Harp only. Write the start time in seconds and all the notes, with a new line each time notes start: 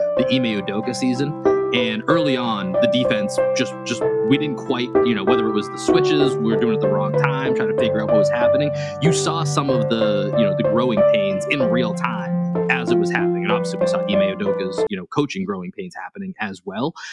Already playing: G3 D4 B4
0.20 C3
0.51 G3
0.83 C4
1.15 E4
1.48 E5
2.12 C3
2.45 G3
2.76 G4
3.08 G3
3.40 G4
3.71 E4
4.02 C3
4.35 A3
4.66 E4
4.97 A3
5.29 E4
5.60 C4
5.92 D3
6.22 A3
6.53 D3
6.84 A3
7.15 D3
7.47 A3
7.78 G2
8.10 D3
8.42 G2
8.74 D3
9.07 B3
9.39 D3
9.71 D3
10.03 A3
10.35 A4
10.66 A3
10.99 A4
11.30 F4
11.62 F3
11.93 C4
12.25 F3
12.57 C4
12.88 F3
13.20 C4
13.52 G3
13.83 D4
14.14 F4
14.46 D4
14.77 F4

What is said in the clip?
the Ime Udoka season. And early on, the defense just just we didn't quite, you know, whether it was the switches, we are doing it at the wrong time, trying to figure out what was happening. You saw some of the, you know, the growing pains in real time as it was happening. And obviously we saw Ime Udoka's, you know, coaching growing pains happening as well.